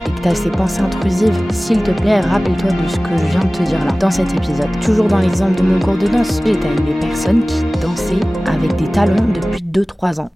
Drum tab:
CC |----------------|----------------|----------------|----------------|
HH |x-xx-xx-x-xxx-x-|x-xx-xx-x-xxx-x-|x-xx-xx-x-xxx-x-|x-xx-xx-x-xxx-x-|
BD |o---o---o---o---|o---o---o---o---|o---o---o---o---|o---o---o---o---|

CC |x---------------|
HH |x-xx-xx-x-xxx-x-|
BD |o---o---o---o---|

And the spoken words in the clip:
et que t'as ces pensées intrusives, s'il te plaît, rappelle-toi de ce que je viens de te dire là, dans cet épisode. Toujours dans l'exemple de mon cours de danse, j'étais avec des personnes qui dansaient avec des talons depuis 2-3 ans.